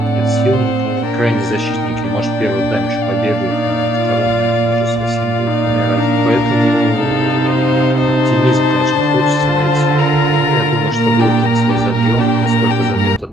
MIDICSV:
0, 0, Header, 1, 5, 480
1, 0, Start_track
1, 0, Tempo, 1016949
1, 965, Tempo, 985222
1, 1439, Time_signature, 4, 2, 24, 8
1, 3365, Tempo, 996678
1, 6347, End_track
2, 0, Start_track
2, 0, Title_t, "Violin"
2, 0, Program_c, 0, 40
2, 0, Note_on_c, 0, 78, 55
2, 484, Note_on_c, 0, 79, 58
2, 491, Note_off_c, 0, 78, 0
2, 962, Note_off_c, 0, 79, 0
2, 965, Note_on_c, 0, 79, 67
2, 1442, Note_on_c, 0, 77, 77
2, 1449, Note_off_c, 0, 79, 0
2, 2400, Note_off_c, 0, 77, 0
2, 2403, Note_on_c, 0, 77, 79
2, 3845, Note_on_c, 0, 81, 80
2, 3852, Note_off_c, 0, 77, 0
2, 4817, Note_on_c, 0, 82, 77
2, 4825, Note_off_c, 0, 81, 0
2, 5278, Note_off_c, 0, 82, 0
2, 5281, Note_on_c, 0, 82, 75
2, 5401, Note_on_c, 0, 79, 77
2, 5409, Note_off_c, 0, 82, 0
2, 5524, Note_on_c, 0, 82, 69
2, 5532, Note_off_c, 0, 79, 0
2, 5639, Note_on_c, 0, 79, 70
2, 5646, Note_off_c, 0, 82, 0
2, 5761, Note_off_c, 0, 79, 0
2, 5764, Note_on_c, 0, 82, 72
2, 5885, Note_on_c, 0, 79, 69
2, 5892, Note_off_c, 0, 82, 0
2, 6008, Note_on_c, 0, 82, 79
2, 6015, Note_off_c, 0, 79, 0
2, 6129, Note_on_c, 0, 79, 74
2, 6137, Note_off_c, 0, 82, 0
2, 6246, Note_off_c, 0, 79, 0
2, 6251, Note_on_c, 0, 82, 80
2, 6347, Note_off_c, 0, 82, 0
2, 6347, End_track
3, 0, Start_track
3, 0, Title_t, "Violin"
3, 0, Program_c, 1, 40
3, 12, Note_on_c, 1, 74, 69
3, 252, Note_on_c, 1, 72, 66
3, 259, Note_off_c, 1, 74, 0
3, 491, Note_off_c, 1, 72, 0
3, 501, Note_on_c, 1, 70, 59
3, 963, Note_on_c, 1, 74, 67
3, 971, Note_off_c, 1, 70, 0
3, 2882, Note_off_c, 1, 74, 0
3, 2885, Note_on_c, 1, 70, 77
3, 3356, Note_off_c, 1, 70, 0
3, 3370, Note_on_c, 1, 69, 76
3, 3606, Note_on_c, 1, 72, 87
3, 3613, Note_off_c, 1, 69, 0
3, 3846, Note_off_c, 1, 72, 0
3, 3848, Note_on_c, 1, 72, 88
3, 4818, Note_on_c, 1, 70, 75
3, 4825, Note_off_c, 1, 72, 0
3, 5277, Note_off_c, 1, 70, 0
3, 5280, Note_on_c, 1, 70, 75
3, 5406, Note_on_c, 1, 67, 66
3, 5413, Note_off_c, 1, 70, 0
3, 5523, Note_on_c, 1, 70, 75
3, 5531, Note_off_c, 1, 67, 0
3, 5645, Note_on_c, 1, 67, 80
3, 5652, Note_off_c, 1, 70, 0
3, 5751, Note_off_c, 1, 67, 0
3, 5754, Note_on_c, 1, 70, 72
3, 5876, Note_on_c, 1, 67, 65
3, 5884, Note_off_c, 1, 70, 0
3, 5991, Note_on_c, 1, 70, 65
3, 5998, Note_off_c, 1, 67, 0
3, 6109, Note_on_c, 1, 67, 67
3, 6116, Note_off_c, 1, 70, 0
3, 6234, Note_off_c, 1, 67, 0
3, 6237, Note_on_c, 1, 70, 76
3, 6347, Note_off_c, 1, 70, 0
3, 6347, End_track
4, 0, Start_track
4, 0, Title_t, "Viola"
4, 0, Program_c, 2, 41
4, 1, Note_on_c, 2, 60, 66
4, 485, Note_on_c, 2, 62, 61
4, 492, Note_off_c, 2, 60, 0
4, 722, Note_off_c, 2, 62, 0
4, 725, Note_on_c, 2, 63, 67
4, 961, Note_on_c, 2, 62, 67
4, 968, Note_off_c, 2, 63, 0
4, 1437, Note_off_c, 2, 62, 0
4, 1441, Note_on_c, 2, 62, 75
4, 1677, Note_on_c, 2, 63, 74
4, 1684, Note_off_c, 2, 62, 0
4, 1913, Note_off_c, 2, 63, 0
4, 1916, Note_on_c, 2, 65, 72
4, 2389, Note_off_c, 2, 65, 0
4, 2399, Note_on_c, 2, 65, 70
4, 2634, Note_on_c, 2, 63, 81
4, 2642, Note_off_c, 2, 65, 0
4, 2877, Note_on_c, 2, 62, 75
4, 2884, Note_off_c, 2, 63, 0
4, 3116, Note_off_c, 2, 62, 0
4, 3119, Note_on_c, 2, 62, 83
4, 3356, Note_off_c, 2, 62, 0
4, 3361, Note_on_c, 2, 63, 82
4, 3835, Note_off_c, 2, 63, 0
4, 3845, Note_on_c, 2, 63, 92
4, 4323, Note_off_c, 2, 63, 0
4, 4333, Note_on_c, 2, 62, 85
4, 4573, Note_on_c, 2, 65, 82
4, 4580, Note_off_c, 2, 62, 0
4, 4806, Note_off_c, 2, 65, 0
4, 4809, Note_on_c, 2, 65, 84
4, 5273, Note_off_c, 2, 65, 0
4, 5282, Note_on_c, 2, 58, 82
4, 5400, Note_on_c, 2, 62, 72
4, 5407, Note_off_c, 2, 58, 0
4, 5514, Note_on_c, 2, 58, 68
4, 5522, Note_off_c, 2, 62, 0
4, 5639, Note_on_c, 2, 62, 65
4, 5646, Note_off_c, 2, 58, 0
4, 5755, Note_off_c, 2, 62, 0
4, 5758, Note_on_c, 2, 58, 78
4, 5878, Note_on_c, 2, 62, 70
4, 5885, Note_off_c, 2, 58, 0
4, 6001, Note_on_c, 2, 58, 71
4, 6008, Note_off_c, 2, 62, 0
4, 6121, Note_on_c, 2, 62, 63
4, 6129, Note_off_c, 2, 58, 0
4, 6237, Note_off_c, 2, 62, 0
4, 6240, Note_on_c, 2, 58, 77
4, 6347, Note_off_c, 2, 58, 0
4, 6347, End_track
5, 0, Start_track
5, 0, Title_t, "Cello"
5, 0, Program_c, 3, 42
5, 0, Note_on_c, 3, 45, 70
5, 483, Note_off_c, 3, 45, 0
5, 485, Note_on_c, 3, 46, 67
5, 1418, Note_off_c, 3, 46, 0
5, 1438, Note_on_c, 3, 46, 82
5, 3366, Note_on_c, 3, 48, 88
5, 3373, Note_off_c, 3, 46, 0
5, 4328, Note_on_c, 3, 50, 89
5, 4335, Note_off_c, 3, 48, 0
5, 5275, Note_off_c, 3, 50, 0
5, 5278, Note_on_c, 3, 46, 102
5, 5703, Note_off_c, 3, 46, 0
5, 5760, Note_on_c, 3, 46, 93
5, 6186, Note_off_c, 3, 46, 0
5, 6238, Note_on_c, 3, 43, 98
5, 6347, Note_off_c, 3, 43, 0
5, 6347, End_track
0, 0, End_of_file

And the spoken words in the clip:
Нет сил ни у кого. Крайние защитники, может, первый тайм еще побегают, а во втором, наверное, уже совсем будут помирать. Поэтому оптимизм, конечно, хочется найти. Ну, я думаю, что гол-то мы свой забьем. Насколько забьет